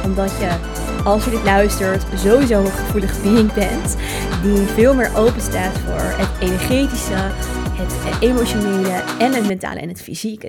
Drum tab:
HH |xxoxxxoxxxoxxxox|xxo-xxoxxxo-xxox|xxoxxxoxxxoxxxox|xxoxxxoxxxoxxxox|
SH |xxxxxxxxxxxxxxxx|xxxxxxxxxxxxxxxx|xxxxxxxxxxxxxxxx|xxxxxxxxxxxxxxxx|
CP |----x-----x-x---|----x-------x---|----x-------x---|----x-------x---|
SD |-------------r--|------r------r--|-------------r--|------r------r--|
BD |o---o---o---o---|o---o---o---o---|o---o---o---o---|o---o---o---o---|

HH |xxoxxxoxxxoxxxox|
SH |xxxxxxxxxxxxxxxx|
CP |----x-----x-x---|
SD |----------r--ooo|
BD |o---o-----------|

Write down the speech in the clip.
Omdat je, als je dit luistert, sowieso een gevoelig being bent, die veel meer open staat voor het energetische, het eh, emotionele en het mentale en het fysieke.